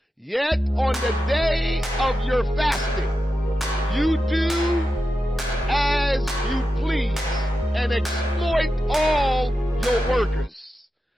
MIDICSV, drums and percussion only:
0, 0, Header, 1, 2, 480
1, 0, Start_track
1, 0, Key_signature, -5, "major"
1, 0, Tempo, 444444
1, 549, Time_signature, 4, 2, 24, 8
1, 11321, End_track
2, 0, Start_track
2, 0, Title_t, "Drums"
2, 1025, Note_on_c, 9, 39, 114
2, 1133, Note_off_c, 9, 39, 0
2, 1987, Note_on_c, 9, 39, 118
2, 2095, Note_off_c, 9, 39, 0
2, 2947, Note_on_c, 9, 39, 120
2, 3055, Note_off_c, 9, 39, 0
2, 3907, Note_on_c, 9, 39, 112
2, 4015, Note_off_c, 9, 39, 0
2, 4868, Note_on_c, 9, 39, 119
2, 4976, Note_off_c, 9, 39, 0
2, 5826, Note_on_c, 9, 39, 122
2, 5934, Note_off_c, 9, 39, 0
2, 6787, Note_on_c, 9, 39, 116
2, 6895, Note_off_c, 9, 39, 0
2, 7746, Note_on_c, 9, 39, 116
2, 7854, Note_off_c, 9, 39, 0
2, 8706, Note_on_c, 9, 39, 117
2, 8814, Note_off_c, 9, 39, 0
2, 9666, Note_on_c, 9, 39, 118
2, 9774, Note_off_c, 9, 39, 0
2, 10625, Note_on_c, 9, 39, 115
2, 10733, Note_off_c, 9, 39, 0
2, 11321, End_track
0, 0, End_of_file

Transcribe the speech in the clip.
Yet on the day of your fasting, you do as you please and exploit all your workers.